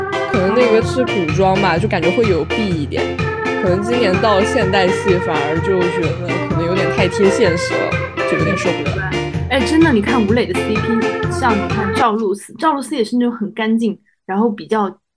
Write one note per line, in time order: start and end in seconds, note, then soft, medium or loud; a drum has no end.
0.00 0.27 A1 loud
0.00 0.57 G4 loud
0.13 0.27 E4 medium
0.13 0.23 E4 medium
0.13 0.23 G4 medium
0.13 0.28 G4 medium
0.13 0.23 C5 medium
0.13 0.28 C5 medium
0.13 closed hi-hat medium
0.13 cabasa medium
0.33 0.74 A1 medium
0.33 kick loud
0.33 cross-stick loud
0.33 cabasa medium
0.59 0.74 E4 medium
0.59 0.70 E4 medium
0.59 1.06 F4 medium
0.59 0.75 G4 medium
0.59 0.70 G4 medium
0.59 0.75 C5 medium
0.59 0.71 C5 loud
0.59 closed hi-hat medium
0.59 cabasa medium
0.81 1.22 A#1 loud
0.81 kick loud
0.81 cabasa medium
1.07 1.18 D4 medium
1.07 1.22 F4 medium
1.07 1.18 F4 medium
1.07 1.23 A#4 medium
1.07 1.19 A#4 loud
1.07 1.23 D5 medium
1.07 closed hi-hat medium
1.07 cabasa medium
1.28 1.69 D2 medium
1.28 muted clean electric guitar stroke soft
1.28 kick loud
1.28 cross-stick loud
1.28 cabasa medium
1.55 1.65 D4 medium
1.55 1.70 F4 medium
1.55 1.66 F4 medium
1.55 1.70 A#4 medium
1.55 1.66 A#4 medium
1.55 1.71 D5 loud
1.55 closed hi-hat medium
1.55 cabasa medium
1.76 1.99 C2 loud
1.76 1.82 F4 soft
1.76 1.82 A#4 soft
1.76 kick loud
1.76 cabasa soft
2.02 2.21 A#1 medium
2.02 2.13 D4 medium
2.02 2.17 F4 medium
2.02 2.13 F4 medium
2.02 2.18 A#4 medium
2.02 2.13 A#4 loud
2.02 2.18 D5 medium
2.02 closed hi-hat loud
2.02 cabasa medium
2.23 2.64 E1 medium
2.23 kick loud
2.23 cross-stick loud
2.23 cabasa medium
2.50 2.60 D4 medium
2.50 2.65 F4 medium
2.50 2.61 F4 medium
2.50 2.65 A#4 medium
2.50 2.61 A#4 loud
2.50 2.66 D5 medium
2.50 closed hi-hat medium
2.50 cabasa medium
2.61 cross-stick medium
2.71 3.12 F1 loud
2.71 kick loud
2.71 cabasa medium
2.97 3.12 C4 medium
2.97 3.07 C4 loud
2.97 3.08 F4 medium
2.97 3.12 F4 medium
2.97 3.08 A4 loud
2.97 3.13 A4 medium
2.97 closed hi-hat medium
2.97 cabasa medium
3.18 3.59 A1 loud
3.18 3.68 A4 medium
3.18 muted clean electric guitar stroke soft
3.18 kick loud
3.18 cross-stick loud
3.18 cabasa medium
3.45 3.60 C4 medium
3.45 3.55 C4 medium
3.45 3.60 F4 medium
3.45 3.56 F4 medium
3.45 3.56 A4 loud
3.45 3.61 A4 loud
3.45 closed hi-hat medium
3.45 cabasa medium
3.66 4.07 G1 loud
3.66 4.15 F4 medium
3.66 kick loud
3.66 cabasa soft
3.92 4.07 C4 medium
3.92 4.02 C4 medium
3.92 4.07 F4 medium
3.92 4.03 F4 medium
3.92 4.03 A4 loud
3.92 4.08 A4 medium
3.92 closed hi-hat medium
3.92 cabasa medium
4.13 4.54 F1 medium
4.13 4.28 G4 medium
4.13 kick loud
4.13 cross-stick loud
4.13 cabasa medium
4.26 4.62 A4 loud
4.40 4.54 C4 medium
4.40 4.50 C4 medium
4.40 4.50 F4 medium
4.40 4.55 F4 medium
4.40 4.50 A4 loud
4.40 4.55 A4 medium
4.40 cross-stick medium
4.40 open hi-hat medium
4.40 cabasa medium
4.61 5.01 G1 loud
4.61 5.99 A#4 loud
4.61 kick loud
4.61 hi-hat pedal medium
4.61 cabasa medium
4.87 5.01 D4 medium
4.87 4.97 D4 medium
4.87 5.02 G4 medium
4.87 4.98 G4 medium
4.87 4.98 A#4 loud
4.87 5.02 A#4 medium
4.87 closed hi-hat medium
4.87 cabasa medium
5.08 5.49 A#1 loud
5.08 kick loud
5.08 cross-stick loud
5.08 cabasa medium
5.34 5.49 D4 medium
5.34 5.45 D4 medium
5.34 5.49 G4 medium
5.34 5.45 G4 medium
5.34 5.50 A#4 loud
5.34 5.45 A#4 loud
5.34 closed hi-hat loud
5.34 cabasa medium
5.56 5.96 G1 loud
5.56 5.61 G4 soft
5.56 5.61 A#4 soft
5.56 kick loud
5.56 cabasa soft
5.81 5.96 D4 medium
5.81 5.92 D4 medium
5.81 5.96 G4 medium
5.81 5.92 G4 medium
5.81 5.92 A#4 medium
5.81 5.97 A#4 medium
5.81 closed hi-hat medium
5.81 cabasa medium
6.02 6.43 B1 medium
6.02 kick loud
6.02 cross-stick loud
6.02 cabasa medium
6.29 6.43 D4 medium
6.29 6.39 D4 medium
6.29 6.51 D4 medium
6.29 6.44 G4 medium
6.29 6.40 G4 medium
6.29 6.44 A#4 medium
6.29 6.40 A#4 loud
6.29 closed hi-hat medium
6.29 cabasa medium
6.50 6.91 C2 loud
6.50 6.78 E4 medium
6.50 kick loud
6.50 cabasa medium
6.75 6.90 E4 medium
6.75 6.87 E4 medium
6.75 6.91 G4 medium
6.75 6.87 G4 medium
6.75 6.99 G4 medium
6.75 6.91 C5 loud
6.75 6.87 C5 medium
6.75 closed hi-hat medium
6.75 cabasa medium
6.96 7.38 G1 medium
6.96 7.47 A#4 medium
6.96 muted clean electric guitar stroke soft
6.96 kick loud
6.96 cross-stick loud
6.96 cabasa medium
7.23 7.38 E4 medium
7.23 7.34 E4 medium
7.23 7.38 G4 medium
7.23 7.34 G4 medium
7.23 7.39 C5 medium
7.23 7.35 C5 loud
7.23 closed hi-hat loud
7.23 cabasa medium
7.45 7.85 A#1 medium
7.45 7.89 C5 loud
7.45 kick loud
7.45 cabasa soft
7.70 7.85 E4 medium
7.70 7.81 E4 medium
7.70 7.86 G4 medium
7.70 7.82 G4 medium
7.70 7.86 C5 loud
7.70 7.82 C5 loud
7.70 closed hi-hat medium
7.70 cabasa medium
7.91 8.32 A1 medium
7.91 8.05 C5 loud
7.91 kick loud
7.91 cross-stick loud
7.91 cabasa medium
8.17 8.32 E4 medium
8.17 8.28 E4 medium
8.17 8.33 G4 medium
8.17 8.29 G4 medium
8.17 8.33 C5 medium
8.17 8.29 C5 loud
8.17 8.63 D5 loud
8.17 open hi-hat medium
8.17 cabasa medium
8.39 8.80 A#1 loud
8.39 kick loud
8.39 hi-hat pedal medium
8.39 cabasa medium
8.65 8.80 D4 medium
8.65 8.76 D4 medium
8.65 8.80 F4 medium
8.65 8.76 F4 medium
8.65 8.80 A#4 medium
8.65 8.76 A#4 loud
8.65 closed hi-hat medium
8.65 cabasa medium
8.85 9.27 D2 medium
8.85 muted clean electric guitar stroke soft
8.85 kick loud
8.85 cross-stick loud
8.85 cabasa medium
9.12 9.27 D4 medium
9.12 9.23 D4 medium
9.12 9.27 F4 medium
9.12 9.23 F4 medium
9.12 9.28 A#4 medium
9.12 9.24 A#4 loud
9.12 closed hi-hat loud
9.12 cabasa medium
9.34 9.74 E2 loud
9.34 9.39 F4 soft
9.34 9.40 A#4 soft
9.34 kick loud
9.34 cabasa soft
9.59 9.74 D4 medium
9.59 9.70 D4 medium
9.59 9.75 F4 medium
9.59 9.70 F4 medium
9.59 9.75 A#4 medium
9.59 9.71 A#4 loud
9.59 closed hi-hat medium
9.59 cabasa medium
9.80 10.21 E1 medium
9.80 kick loud
9.80 cross-stick loud
9.80 cabasa medium
10.07 10.21 D4 medium
10.07 10.17 D4 medium
10.07 10.17 F4 medium
10.07 10.22 F4 medium
10.07 10.18 A#4 loud
10.07 10.22 A#4 medium
10.07 closed hi-hat loud
10.07 cabasa medium
10.28 10.69 F1 loud
10.28 kick loud
10.28 cabasa medium
10.55 10.69 C4 medium
10.55 10.65 C4 loud
10.55 10.65 F4 medium
10.55 10.70 F4 loud
10.55 10.65 A4 loud
10.55 10.70 A4 loud
10.55 closed hi-hat medium
10.55 cabasa medium
10.75 11.16 A1 loud
10.75 11.25 A4 medium
10.75 kick loud
10.75 cross-stick loud
10.75 cabasa medium
11.02 11.16 C4 medium
11.02 11.12 C4 medium
11.02 11.12 F4 medium
11.02 11.17 F4 loud
11.02 11.12 A4 loud
11.02 11.17 A4 loud
11.02 closed hi-hat loud
11.02 cabasa medium
11.23 11.63 F1 loud
11.23 11.68 F4 medium
11.23 kick loud
11.23 cabasa soft
11.49 11.64 C4 medium
11.49 11.59 C4 medium
11.49 11.59 F4 medium
11.49 11.64 F4 medium
11.49 11.60 A4 loud
11.49 11.65 A4 medium
11.49 closed hi-hat medium
11.49 cabasa medium
11.70 12.02 F#1 loud
11.70 11.84 G4 loud
11.70 kick loud
11.70 cross-stick loud
11.70 cabasa medium
11.83 12.02 A4 loud
11.96 12.02 C4 medium
11.96 12.02 F4 medium
11.96 12.02 A4 medium
11.96 cross-stick medium
11.96 closed hi-hat medium
11.96 cabasa medium